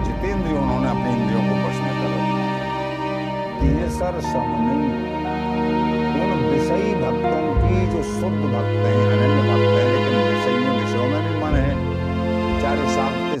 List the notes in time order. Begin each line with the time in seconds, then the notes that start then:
Already playing: C2 G3 D#4 D5 G5, impact
0.00 A#5
0.31 A5
0.64 taiko
0.95 A#5
2.51 A#5
2.66 B5
3.59 D#2 F#3 D#4 A#4, taiko
4.24 A5
5.25 F#5
7.24 F4 F5
7.55 G#1 G#2 G#3 F4 B4, taiko
11.51 F1 F2 A3 F4 C5 A5, taiko
12.18 D#6
12.51 taiko